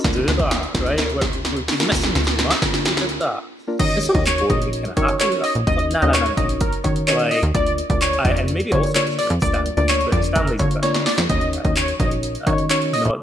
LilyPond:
<<
  \new Staff \with { instrumentName = "Analog synth lead" } { \time 4/4 \key ees \minor \tempo 4 = 128 r1 | r1 | ees''8 r16 ees''16 des''8 ees''16 r8. des''8 des''16 r16 ees''16 r16 | ees''8 r16 ees''16 des''8 ees''16 r16 bes'8 des''16 r16 des''16 r16 ees''16 r16 |
d''8 r16 d''16 des''8 d''16 r8. des''8 des''16 r16 d''16 r16 | d''8 r16 d''16 des''8 d''16 r16 bes'8 des''16 r16 des''16 r16 d''16 r16 | ees''8 r16 ees''16 des''8 ees''16 r8. des''8 des''16 r16 ees''16 r16 | }
  \new Staff \with { instrumentName = "Synth stab" } { \time 4/4 \key ees \minor <bes d' f' bes'>4 r8 <bes d' f' bes'>4. r8. <bes d' f' bes'>16 | <bes d' f' bes'>4 r8 <bes d' f' bes'>4. r8. <bes d' f' bes'>16 | <des' ees' ges' bes' des''>8 r16 <des' ees' ges' bes' des''>8 r16 <des' ees' ges' bes' des''>8. r16 <des' ees' ges' bes' ees''>16 r16 <des' ees' ges' bes' des''>8. r16 | <des' ees' ges' bes' ees''>8 r16 <des' ees' ges' bes' des''>8 r16 <des' ees' ges' bes' des''>8. r16 <des' ees' ges' bes' des''>16 r16 <des' ees' ges' bes' ees''>8. r16 |
<bes d' f' bes' d''>8 r16 <bes d' f' bes' d''>8 r16 <bes d' f' bes' d''>8. r16 <bes d' f' bes' d''>16 r16 <bes d' f' bes' d''>8. r16 | <bes d' f' bes' d''>8 r16 <bes d' f' bes' d''>8 r16 <bes d' f' bes' d''>8. r16 <bes d' f' bes' f''>16 r16 <bes d' f' bes' d''>8. r16 | <des' ees' ges' bes' des''>8 r16 <des' ees' ges' bes' des''>8 r16 <des' ees' ges' bes' des''>8. r16 <des' ees' ges' bes' ees''>16 r16 <des' ees' ges' bes' des''>8. r16 | }
  \new Staff \with { instrumentName = "Analog synth bass" } { \clef bass \time 4/4 \key ees \minor d,8 d,4 d,2~ d,8 | d,8 d,4 d,4. r4 | ees,8. ees,8. bes,,4 ees4~ ees16 bes,,16 | ees,8. ees,8. bes,,4 ees4~ ees16 ees,16 |
d,8. d,8. f,4 d4~ d16 f,16 | d,8. d,8. f,4 d4~ d16 f,16 | ees,8. ees,8. bes,,4 ees4~ ees16 bes,,16 | }
  \new DrumStaff \with { instrumentName = "Drums" } \drummode { \time 4/4 <hh bd sn>16 hh16 <hh sn>16 <hh bd>16 <hh sn>16 hh16 <hh bd sn>16 hh16 <hh sn>16 hh16 <hh bd sn>16 hh16 <hh sn>16 hh16 <hho sn>16 <hh sn>16 | <hh bd sn>16 <hh sn>16 <hh sn>16 <hh sn>16 <hh sn>16 <hh sn>16 <hh bd sn>16 <hh sn>16 <hh sn>16 <hh sn>16 hh16 hh16 r4 | <cymc hh bd>16 hh16 hh16 <hh bd>16 <hc hh>16 hh16 <hh bd>16 hh16 hh16 hh16 <hh bd>16 hh16 <hc hh>16 hh16 hho16 hh16 | <hh bd>16 hh16 hh16 hh16 <hc hh>16 hh16 <hh bd>16 hh16 <hh bd>16 hh16 <hh bd>16 hh16 <hc hh>16 hh16 hho16 hh16 |
<hh bd>16 hh16 hh16 <hh bd>16 <hc hh>16 hh16 <hh bd>16 hh16 hh16 hh16 <hh bd>16 hh16 <hc hh>16 hh16 hho16 hh16 | <hh bd>16 hh16 hh16 hh16 <hc hh>16 hh16 <hh bd>16 hh16 <hh bd>16 hh16 <hh bd>16 hh16 <hh sn>16 <hh sn>16 <hho sn>16 <hh sn>16 | <hh bd>16 hh16 hh16 <hh bd>16 <hc hh>16 hh16 <hh bd>16 hh16 hh16 hh16 <hh bd>16 hh16 <hc hh>16 hh16 hho16 hh16 | }
>>